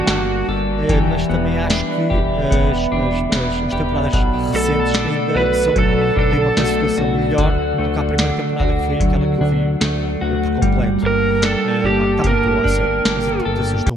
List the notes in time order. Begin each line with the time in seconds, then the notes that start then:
Already playing: G3 A#3 D4 F#4 D5 A5
0.07 G1 A#3, snare, closed hi-hat
0.48 G1 A4
0.89 E1 E3 G4 E5 B5, kick, closed hi-hat
1.29 E1 B3
1.70 D4, snare, closed hi-hat
2.10 E1 G4, kick
2.51 E1 B3, kick, closed hi-hat
2.92 E1 D4
3.32 E1 B3, snare, closed hi-hat
3.72 E1 G4
4.13 B1 B2 F#4 A4 F#5, kick, closed hi-hat
4.53 B1 A3 A4
4.94 D4, snare, closed hi-hat
5.35 B1 F#4 B4
5.76 B1 F#3 A4, kick, closed hi-hat
6.16 B1 D4 A4, kick
6.57 B1 A3, snare, closed hi-hat
6.98 B1 F#4
7.38 D2 D3 F#4 A4, kick, closed hi-hat
7.78 D2 A3
8.18 D4, snare, closed hi-hat
8.60 D2 F#4, kick
9.00 D2 F#3, kick, closed hi-hat
9.41 D2 D4
9.81 D2 A3, snare, closed hi-hat
10.21 D2 F#4
10.62 G1 G3 A#3 G5 A5, kick, closed hi-hat
11.02 G1 A#3
11.06 A#4
11.42 D4 A4, snare, closed hi-hat
11.84 G1 G4
12.23 G1 A#3 A#4, kick, closed hi-hat
12.64 G1 D4, kick
13.05 G1 A#3, snare, closed hi-hat
13.45 G1 A4
13.86 E3 B4 E5, kick